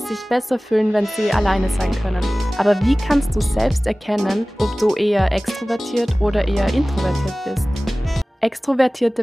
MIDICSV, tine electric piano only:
0, 0, Header, 1, 2, 480
1, 0, Start_track
1, 0, Key_signature, 3, "minor"
1, 0, Tempo, 594059
1, 1076, Time_signature, 4, 2, 24, 8
1, 6639, End_track
2, 0, Start_track
2, 0, Title_t, "Tine electric piano"
2, 0, Program_c, 0, 4
2, 1074, Note_on_c, 0, 64, 91
2, 1075, Note_on_c, 0, 68, 110
2, 1076, Note_on_c, 0, 57, 99
2, 1076, Note_on_c, 0, 61, 90
2, 1404, Note_off_c, 0, 57, 0
2, 1404, Note_off_c, 0, 61, 0
2, 1404, Note_off_c, 0, 64, 0
2, 1404, Note_off_c, 0, 68, 0
2, 1463, Note_on_c, 0, 61, 82
2, 1463, Note_on_c, 0, 64, 83
2, 1464, Note_on_c, 0, 57, 91
2, 1465, Note_on_c, 0, 68, 96
2, 1557, Note_off_c, 0, 61, 0
2, 1557, Note_off_c, 0, 64, 0
2, 1558, Note_off_c, 0, 57, 0
2, 1558, Note_off_c, 0, 68, 0
2, 1797, Note_on_c, 0, 57, 91
2, 1798, Note_on_c, 0, 61, 83
2, 1798, Note_on_c, 0, 64, 83
2, 1798, Note_on_c, 0, 68, 104
2, 1945, Note_off_c, 0, 57, 0
2, 1945, Note_off_c, 0, 61, 0
2, 1945, Note_off_c, 0, 64, 0
2, 1946, Note_off_c, 0, 68, 0
2, 2759, Note_on_c, 0, 57, 77
2, 2759, Note_on_c, 0, 61, 71
2, 2759, Note_on_c, 0, 64, 68
2, 2759, Note_on_c, 0, 68, 83
2, 2906, Note_off_c, 0, 57, 0
2, 2906, Note_off_c, 0, 61, 0
2, 2906, Note_off_c, 0, 64, 0
2, 2906, Note_off_c, 0, 68, 0
2, 3386, Note_on_c, 0, 62, 83
2, 3387, Note_on_c, 0, 65, 83
2, 3387, Note_on_c, 0, 68, 102
2, 3388, Note_on_c, 0, 59, 91
2, 3479, Note_off_c, 0, 62, 0
2, 3479, Note_off_c, 0, 65, 0
2, 3479, Note_off_c, 0, 68, 0
2, 3480, Note_off_c, 0, 59, 0
2, 3715, Note_on_c, 0, 59, 92
2, 3715, Note_on_c, 0, 68, 102
2, 3716, Note_on_c, 0, 62, 84
2, 3716, Note_on_c, 0, 65, 85
2, 3864, Note_off_c, 0, 59, 0
2, 3864, Note_off_c, 0, 68, 0
2, 3865, Note_off_c, 0, 62, 0
2, 3865, Note_off_c, 0, 65, 0
2, 4678, Note_on_c, 0, 59, 76
2, 4678, Note_on_c, 0, 65, 71
2, 4679, Note_on_c, 0, 62, 72
2, 4679, Note_on_c, 0, 68, 83
2, 4825, Note_off_c, 0, 59, 0
2, 4825, Note_off_c, 0, 65, 0
2, 4826, Note_off_c, 0, 62, 0
2, 4826, Note_off_c, 0, 68, 0
2, 5305, Note_on_c, 0, 59, 95
2, 5305, Note_on_c, 0, 61, 87
2, 5305, Note_on_c, 0, 64, 82
2, 5306, Note_on_c, 0, 68, 101
2, 5398, Note_off_c, 0, 59, 0
2, 5398, Note_off_c, 0, 61, 0
2, 5398, Note_off_c, 0, 64, 0
2, 5399, Note_off_c, 0, 68, 0
2, 5638, Note_on_c, 0, 59, 94
2, 5638, Note_on_c, 0, 68, 101
2, 5639, Note_on_c, 0, 61, 84
2, 5639, Note_on_c, 0, 64, 84
2, 5786, Note_off_c, 0, 59, 0
2, 5786, Note_off_c, 0, 61, 0
2, 5786, Note_off_c, 0, 64, 0
2, 5786, Note_off_c, 0, 68, 0
2, 6602, Note_on_c, 0, 59, 77
2, 6602, Note_on_c, 0, 61, 71
2, 6602, Note_on_c, 0, 64, 70
2, 6602, Note_on_c, 0, 68, 87
2, 6639, Note_off_c, 0, 59, 0
2, 6639, Note_off_c, 0, 61, 0
2, 6639, Note_off_c, 0, 64, 0
2, 6639, Note_off_c, 0, 68, 0
2, 6639, End_track
0, 0, End_of_file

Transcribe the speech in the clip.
sich besser fühlen, wenn sie alleine sein können. Aber wie kannst du selbst erkennen, ob du eher extrovertiert oder eher introvertiert bist? Extrovertierte